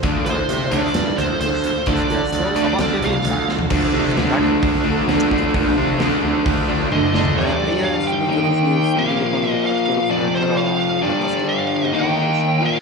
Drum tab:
CC |----------------|----------------|x---------------|----------------|
HH |x-x-x-x-x-x-x-x-|x-x-x-x-x-x-x---|----o---o---o---|o---o---o-------|
SD |--------o-----o-|--------o-----o-|---oo-------o---|----o---------o-|
T1 |----------------|----------------|----------------|------------o---|
FT |----------------|---------------o|----------------|---------------o|
BD |o---------------|o---------------|o-------o-----o-|o-------o-------|

CC |----------------|----------------|----------------|
HH |----------------|----------------|----------------|
SD |----------------|----------------|----------------|
T1 |----------------|----------------|----------------|
FT |----------------|----------------|----------------|
BD |----------------|----------------|----------------|